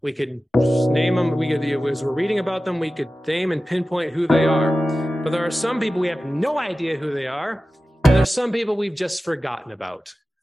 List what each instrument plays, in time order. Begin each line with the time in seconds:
0.54 grand piano B2 B3 D#4 A#4
0.58 grand piano C#5
4.29 grand piano D#3 A#3 E4 F#4
4.34 grand piano C#5
4.39 grand piano G4
8.04 fretless electric bass B1, steel-string acoustic guitar B2 D#4, grand piano D#3 B3 D#4 A#4
8.09 grand piano C#5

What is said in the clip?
We could name them. We could, as we're reading about them, we could name and pinpoint who they are. But there are some people we have no idea who they are, and there's some people we've just forgotten about.